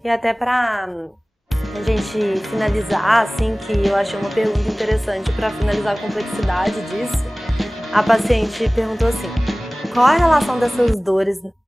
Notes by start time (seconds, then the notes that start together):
1.51 D#3 A#3 D#4 F4 F#4 C#5, kick, ride
1.63 snare
1.75 ride
1.87 C#3, kick
1.97 snare, clap, ride
2.10 D#3
2.21 F#3, ride
2.34 snare
2.44 C#3, ride
2.57 snare
2.68 D#3, kick, ride
2.80 D#3, ride
2.91 snare, clap, ride
3.15 D#3, ride
3.27 C#3
3.38 kick, ride
3.62 F#3, ride
3.74 D#3, kick
3.85 G#3, snare, clap, ride
3.97 F#3
4.08 D#3, ride
4.21 C#3, snare
4.31 D#3, ride
4.44 snare
4.55 kick, open hi-hat
4.68 snare
4.79 clap, ride
4.91 kick
5.03 ride
5.26 D#3 D#5, kick, ride
5.38 snare
5.49 ride
5.62 C#3, kick
5.73 snare, clap, ride
5.85 D#3
5.96 F#3, ride
6.09 snare
6.20 C#3, ride
6.33 snare
6.43 D#3, kick, ride
6.56 D#3, ride
6.67 snare, clap, ride
6.90 D#3, ride
7.03 C#3
7.13 kick, ride
7.36 F#3, ride
7.49 D#3, kick
7.60 G#3, snare, clap, ride
7.72 F#3
7.84 D#3, ride
7.96 C#3, snare
8.06 D#3, snare, ride
8.13 snare, ride
8.19 snare, ride
8.25 snare, ride
8.30 kick, open hi-hat
8.42 snare
8.54 clap, ride
8.66 kick
8.78 ride
9.00 B2 B3 D4 F#4 A4 C#5, kick, ride
9.14 snare
9.24 ride
9.36 A2, kick, high conga
9.48 snare, clap, ride
9.60 B2
9.71 D3, ride
9.84 snare
9.95 A2, ride
10.07 snare
10.18 B2, kick, ride
10.30 B2, ride, high conga
10.41 snare, clap, ride
10.65 B2, ride, high conga, low conga
10.77 A2
10.88 kick, ride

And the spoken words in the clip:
E até para a gente finalizar, assim, que eu achei uma pergunta interessante para finalizar a complexidade disso. A paciente perguntou assim: qual a relação dessas dores